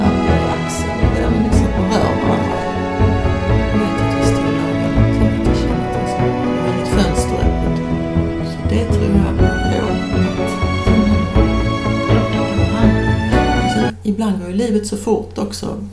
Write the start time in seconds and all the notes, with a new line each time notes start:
Already playing: B2 G#3 B3 E4 G#4 B4 E5 G#5
0.04 E1 E2 G#3 E4 G#4
0.28 E1 E2 E3 B3
0.53 E3 E4
0.79 E2
1.02 E1 E2 E3 B3, taiko
1.27 E1 E2 E3 B3, taiko low
1.51 F#1 F#2 C#3 F#3 A3 C#4 A4 C#5 A5, taiko
1.76 F#1 F#2 F#3 A3 C#4 E4
2.00 F#1 F#2 F#3 F#4
2.25 F#1 F#2 F#3 A3
2.51 F#3 A3 F#4
2.75 F#2
2.99 F#1 F#2 F#3 A3, taiko
3.24 F#1 F#2 F#3 A3 C#4 G#4, taiko low
3.48 A1 A2 E3 A3 C#4 E4 E5, taiko
3.73 A1 A2 A3 E4 G#4
3.98 A1 A2 E3 A4
4.22 A1 A2 A3
4.47 A3 A4
4.72 A2 E4
4.96 A1 A2 A3, taiko
5.20 A1 A2 A3 E4, taiko low
5.44 B1 B2 F#3 B3 D4 B4 D5, taiko
5.69 B1 B2 F#3 B3 F#4
5.94 B1 B2 D3 B4
6.18 B1 B2 F#3 B3
6.43 B3 G#4
6.67 B2
6.92 B1 B2 F#3 B3 F#4, taiko
7.17 B1 B2 F#3 B3 F#4, taiko low
7.42 E1 E2 E3 G#3 E4 B4 E5, taiko
7.66 E1 E2 E3 G#3 B3
7.91 E1 E2 E3 E4
8.16 E1 E2 E3 G#3
8.40 E3
8.65 E2, taiko low-mid
8.89 E1 E2 E3 G#3, taiko low-mid
9.14 E1 E2 E3 G#3 B3, taiko low
9.38 F#1 F#2 C#3 F#3 A3 C#4 F#4 C#5 F#5 F#6, taiko
9.63 F#1 F#2 A3 F#4
9.88 F#1 F#2 F#3 C#4 E5 E6
10.12 F#1 F#2 F#3 A3 F#4
10.25 D5 D6
10.36 F#1 F#2 C#3 F#3 A3 C#4 F#4 C#5 C#6
10.62 F#1 F#2 F#3 C#4 F#4, taiko low-mid
10.86 F#1 F#2 F#3 A3 F#4, taiko
11.11 F#1 F#2 A3 F#4, taiko low-mid
11.34 A1 A2 C#3 E3 A3 C#4 E4 C#5 C#6, taiko
11.60 A1 A2 A3 C#4 E4
11.85 A1 A2 E3 A3 C#4 E4
12.09 A1 A2 A3 E4
12.34 A1 A2 C#3 E3 A3 C#4 E4 E5 E6
12.57 A1 A2 E3 C#4 A4, taiko low-mid
12.82 A1 A2 A3 E4 A5 A6, taiko
13.07 A1 A2 A3 C#4 E4, taiko low-mid
13.32 B1 B2 F#3 B3 D4 B4 F#5 F#6, taiko
13.56 B1 B2 D4 B4
13.81 B1 B2 B3 F#4 G#5 G#6